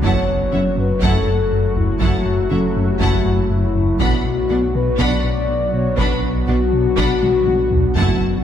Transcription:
0.03 F#1 F#2 E3 F#3 A3 E4 F#4 C#5 F#5 A5, taiko
0.29 F#2
0.52 F#1 F#2 F#3 C#4 E4 E5 F#5
0.77 F#2 B4
1.02 F#1 F#2 E3 F#3 A3 E4 A4 F#5 A5, taiko
1.27 F#2
1.52 F#2
1.76 F#2 E4, taiko low
2.00 F#1 F#2 E3 F#3 A3 E4 F#4 F#5 A5, taiko
2.25 F#2
2.50 F#1 F#2 F#3 C#4 E4 A4 E5 F#5
2.76 F#2
2.89 G4
3.00 F#1 F#2 E3 F#3 A3 E4 F#4 F#5 A5, taiko
3.25 F#2
3.50 F#2 E4
3.75 F#2, taiko low
3.99 B1 B2 D3 F#3 B3 D4 F#4 F#5 B5, taiko
4.25 B2
4.49 B1 B2 B3 D4 F#4 D5 F#5
4.74 B2 B4
4.99 B1 B2 D3 B3 D4 D5 F#5 B5, taiko
5.24 B2
5.48 B2
5.73 B2 C#5
5.97 B1 B2 D3 B3 D4 B4 F#5 B5, taiko
6.23 B2
6.47 B1 B2 B3 D4 F#4 D5 F#5
6.73 B2
6.97 B1 B2 D3 B3 D4 F#5 B5, taiko
7.22 B2, taiko high
7.47 B2, taiko high
7.71 B2, taiko low
7.96 F#1 F#2 E3 F#3 A3 E4 F#4 F#5 A5, taiko
8.21 F#2

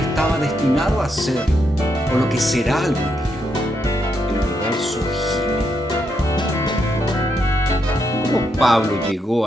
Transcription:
Already playing: A1 E3 A3 C4 F#4
0.00 D3 F#3 C4 E4
0.16 A1 F#3 E4 G4 A4 B4 F5, open hi-hat
0.20 C4
0.29 G1 G3 A3 B3 D4 F4 A4 B4, kick, open hi-hat
0.46 A3 D4 G4 B4
0.57 G3 B3 F4 A4, closed hi-hat
0.75 F#1 G4 A4 B4 F5
0.86 D2 G3 B3 F4 A4, kick, open hi-hat
1.17 G3 B3 F4 A4, cross-stick, closed hi-hat
1.35 F#4 C5 D5 E5, open hi-hat
1.47 D2 D3 E3 F#3 A3 C4 D4 E4 G4, kick, open hi-hat
1.77 D3 F#3 C4 E4 F#4 A4 D5, closed hi-hat
1.94 F#4 C5 D5 E5, open hi-hat
2.06 A1 D3 F#3 A3 C4 E4 F#4 C5, kick, open hi-hat
2.23 F#3 B3 E4 A4
2.34 D3 F#3 A3 C4 E4 F#4 B4, cross-stick, closed hi-hat
2.53 D#2, open hi-hat
2.65 D2 D3 F#3 C4 E4 A4, kick, open hi-hat
2.94 D3 E3 F#3 A3 C4 E4 F#4 C5 D5 E5, closed hi-hat
3.25 A1 D3 F#3 C4 E4, kick, open hi-hat
3.42 A3 D4 G4 C5
3.52 D3 F#3 C4 E4 F#4 A4 C5 D5 F#5, cross-stick, closed hi-hat
3.72 A3 E4 F#4 C5
3.83 G1 G3 B3 F4 A4 D5, kick, open hi-hat
4.00 C4 F4 G4 A4 B4 E5 F5
4.13 G3 A3 B3 D4 F4 A4 C5, closed hi-hat
4.29 A3 D4 F4 G4 B4, open hi-hat
4.42 D2 F3 G3 B3 D4 F4 A4, kick, open hi-hat
4.60 A3 B3 D4 F4 G4 A4 B4 F5
4.71 G3 B3 F4 A4, cross-stick, closed hi-hat
4.89 F3 B3 D4 A4, open hi-hat
5.01 G1 G3 A3 B3 D4 F4 A4 B4, kick, open hi-hat
5.30 G3 B3 F4 A4, closed hi-hat
5.47 A3 D4 G4 B4, open hi-hat
5.60 D2 G3 B3 F4 A4, kick, open hi-hat
5.89 G3 A3 B3 D4 F4 G4 A4 B4 F5, cross-stick, closed hi-hat
6.06 A3 D4 F4 C5, muted upright bass stroke, open hi-hat
6.19 D2 D3 F#3 C4 E4 F#4 A4 D5, kick, open hi-hat
6.37 C4 F#4 A4 E5, snare
6.48 D3 F#3 A3 C4 E4 F#4 C5, closed hi-hat
6.65 A2, snare, open hi-hat
6.76 A1 D3 F#3 A3 C4 E4 C5, kick, open hi-hat
6.81 E4 F#4
6.96 F#3 B3 C4 E4 F#4 A4 D5
7.05 D3 F#3 C4 E4, cross-stick, closed hi-hat
7.11 E4 A4 C5 F#5
7.28 E4 A4 C5 G5
7.35 F#1 F#2 E3 A3 C#4, kick, open hi-hat
7.39 E4 A4 C#5 F#5
7.66 F#2 E3 A3 C#4 F#4 A4 E5, closed hi-hat
7.83 C#4 F#4 A4 B4 C5 D#5 E5, open hi-hat
7.87 A4
7.95 B1 B2 D#3 A3 C4, kick, open hi-hat
7.99 F#4 A4 D#5
8.12 A3 C4 D#4 F#4
8.24 B2 D#3 A3 C4 F#4, cross-stick, closed hi-hat
8.28 D#4 B4
8.41 D#2
8.53 E2 E3 B3 D4 E4 G4 D5, kick, open hi-hat
8.74 D4 G4 B4 E5
8.84 E3 A3 B3 D4 F#4 G4 C5, closed hi-hat
9.00 A3 D4 G4 B4 D5 E5, muted upright bass stroke, open hi-hat

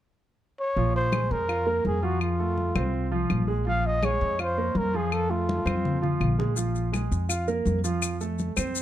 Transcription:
0.60 C#5
0.76 A#1 F3 F4, high conga
0.94 C5, high conga
1.12 G#3 G#4, high conga, claves
1.31 F2 A#4, high conga
1.49 F4 F5, high conga, claves
1.66 A#3 A#4, high conga
1.85 F2 G#4, high conga
2.03 F3 F4 F#4, high conga
2.21 F4, high conga, claves
2.39 A3 A4, high conga
2.58 high conga
2.75 C2 C4 C5, high conga, claves
2.94 high conga
3.12 F3 F4, high conga
3.30 A#1, high conga, claves
3.48 G#3 G#4, high conga
3.67 F3 F4 F5, high conga
3.84 D#5, high conga
4.02 G#3 G#4 C#5, high conga, claves
4.21 F2, high conga
4.39 F4 C5 F5, high conga, claves
4.57 A#3 A#4, high conga
4.75 F2 A#4, high conga
4.93 F3 F4 G#4, high conga
5.12 A4, high conga, claves
5.29 A3 F4 A4, high conga
5.49 high conga
5.65 F2 C4 C5, high conga, claves
5.85 low conga
6.02 F3 F4, low conga
6.21 A#1, low conga, claves
6.38 G#3 G#4, low conga
6.56 F3 F4, high conga, maracas
6.75 high conga, maracas
6.92 G#3 G#4, high conga, claves, maracas
7.11 F2, high conga, maracas
7.29 F4 F5, high conga, claves, maracas
7.48 A#3 A#4, high conga, maracas
7.66 F2, high conga, maracas
7.84 F3 F4, high conga, maracas
8.02 high conga, claves, maracas
8.21 A3 A4, high conga, maracas
8.39 high conga, maracas
8.56 F2 C4 C5, high conga, claves, maracas
8.75 maracas

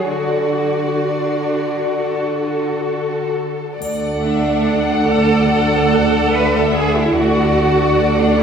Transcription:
0.08 D3 F#4 A4 D5
1.04 D4
1.96 A4
2.42 A4
3.81 D2 A3 A4 D5 F#5, triangle
4.24 D4 E5
4.69 F#5
5.09 A4 D5
5.51 A4 F#5
6.34 B4 E5
6.56 A4
6.76 G#4
6.97 E4
7.16 D2 A3 F#4 A4 D5 F#5
8.20 D4

